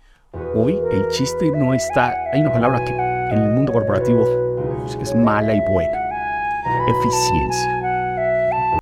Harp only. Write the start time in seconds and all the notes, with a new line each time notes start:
0.33 E2 E4 F#4
0.38 G#4 B4
2.45 B1 E4
2.51 F#4 A4
2.57 C#5
3.88 B1 E4
3.94 F#4 A4
4.00 C#5
4.57 C#2 D#4
4.63 E4 G#4
4.70 C#5
6.65 B1 E4
6.71 F#4 A4
6.77 C#5
8.72 E2 D#4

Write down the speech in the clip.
Hoy el chiste no está... Hay una palabra que en el mundo corporativo es mala y buena. Eficiencia.